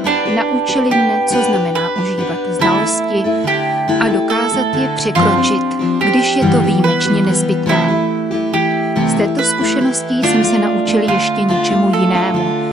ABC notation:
X:1
M:6/8
L:1/16
Q:3/8=47
K:Gmix
V:1 name="Mandolin"
D4 G4 B4 | E4 G4 A4 | F4 G4 B4 | E4 G4 B4 |
D4 F4 A4 |]
V:2 name="Steel-string acoustic guitar"
[B,DGB] [DGB]2 [DGB] [B,DGB]2 [B,DGB] [DGB]2 [DGB] [B,DGB]2 | [D,A,EA] [A,EA]2 [A,EA] [D,A,EA]2 [D,A,EA] [A,EA]2 [A,EA] [D,A,EA]2 | [G,,D,F,CDG] [F,CDG]2 [F,CDG] [F,CDG]2 [G,,D,E,G,B,G] [E,G,B,G]2 [E,G,B,G] [E,G,B,G]2 | [C,E,A,EG] [A,EG]2 [A,EG] [E,A,EG]2 [C,E,A,EG] [A,EG]2 [A,EG] [E,A,EG]2 |
[D,A,DF] [A,DF]2 [A,DF] [D,A,DF]2 [D,A,DF] [A,DF]2 [A,DF] [D,A,DF]2 |]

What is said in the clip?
Naučili mne, co znamená užívat znalosti a dokázat je překročit, když je to výjimečně nezbytné. Z této zkušenosti jsem se naučil ještě něčemu jinému,